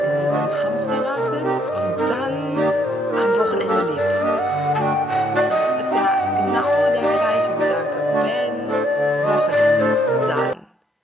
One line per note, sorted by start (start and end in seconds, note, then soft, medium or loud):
0.00 0.44 D3 medium
0.00 0.31 D5 medium
0.29 0.44 A3 medium
0.29 0.45 D4 medium
0.29 0.45 F#4 medium
0.29 0.57 D#5 medium
0.56 1.01 A2 medium
0.56 0.85 D5 medium
0.84 1.01 A3 medium
0.84 1.01 D4 medium
0.84 1.01 A4 medium
0.84 1.13 C5 medium
1.15 1.57 C3 medium
1.15 1.29 A#4 loud
1.28 1.39 A4 medium
1.40 1.57 C4 medium
1.40 1.57 D#4 medium
1.40 1.55 A#4 medium
1.40 1.43 C5 medium
1.44 1.57 G4 medium
1.56 1.70 C5 medium
1.68 2.12 G2 medium
1.68 1.97 D#5 medium
1.98 2.13 C4 medium
1.98 2.13 D#4 medium
1.98 2.13 A#4 medium
1.98 2.14 A#4 medium
2.11 2.35 C5 medium
2.27 2.69 D#3 medium
2.55 2.69 A#3 medium
2.55 2.69 D#4 medium
2.55 2.70 G4 medium
2.55 2.86 D5 medium
2.83 3.25 A#2 medium
2.83 3.12 C5 medium
3.10 3.25 A#3 medium
3.10 3.25 D#4 medium
3.10 3.25 G4 medium
3.10 3.41 A#4 loud
3.40 3.81 G2 medium
3.40 3.54 A4 medium
3.53 3.66 G4 medium
3.66 3.81 A#3 medium
3.66 3.81 D4 medium
3.66 3.82 G4 medium
3.66 3.83 A4 medium
3.82 3.95 A#4 medium
3.95 4.37 G2 medium
3.95 4.24 D5 medium
4.22 4.36 A#3 medium
4.22 4.37 D4 medium
4.22 4.37 G4 medium
4.22 4.40 D#5 loud
4.38 4.72 F#5 loud
4.50 4.92 D3 medium
4.75 4.92 A3 medium
4.75 4.93 D4 medium
4.75 4.83 A5 medium
4.79 4.93 F#4 medium
4.79 5.07 G5 loud
5.05 5.47 A2 medium
5.05 5.33 F#5 loud
5.33 5.48 A3 medium
5.33 5.48 D4 medium
5.33 5.49 F#4 medium
5.33 5.48 D5 medium
5.51 5.94 D#5 medium
5.63 6.04 C3 medium
5.90 6.04 C4 medium
5.90 6.05 D#4 medium
5.90 6.05 G4 medium
5.90 6.21 G5 loud
6.19 6.60 G2 medium
6.19 6.29 F#5 loud
6.27 6.34 G5 medium
6.33 6.47 F#5 loud
6.45 6.59 C4 medium
6.45 6.60 D#4 medium
6.45 6.60 G4 medium
6.62 7.00 D5 loud
6.72 7.15 D#3 medium
7.00 7.15 A#3 medium
7.00 7.15 D#4 medium
7.00 7.16 G4 medium
7.00 7.53 D#5 loud
7.30 7.71 A#2 medium
7.57 7.71 A#3 medium
7.57 7.72 D#4 medium
7.57 7.72 G4 medium
7.57 7.74 D5 medium
7.72 7.87 C5 medium
7.85 8.26 D3 medium
7.85 7.95 D5 medium
7.93 8.00 C5 medium
7.98 8.43 D5 medium
8.12 8.27 A3 medium
8.12 8.27 D4 medium
8.12 8.27 F#4 medium
8.41 8.82 A2 medium
8.67 8.82 A3 medium
8.67 8.83 D4 medium
8.67 8.83 A4 medium
8.67 8.86 C5 medium
8.84 9.25 D5 medium
8.96 9.37 D3 medium
9.24 9.38 A3 medium
9.24 9.38 D4 medium
9.24 9.39 F#4 medium
9.24 9.50 D#5 medium
9.51 9.93 A2 medium
9.51 9.82 D5 medium
9.79 9.93 A3 medium
9.79 9.93 D4 medium
9.79 9.94 A4 medium
9.79 10.09 C5 medium
10.07 10.48 C3 medium
10.07 10.19 A#4 medium
10.20 10.33 A4 medium
10.35 10.49 C4 medium
10.35 10.49 D#4 medium
10.35 10.49 G4 medium
10.35 10.46 A#4 medium
10.46 10.53 C5 medium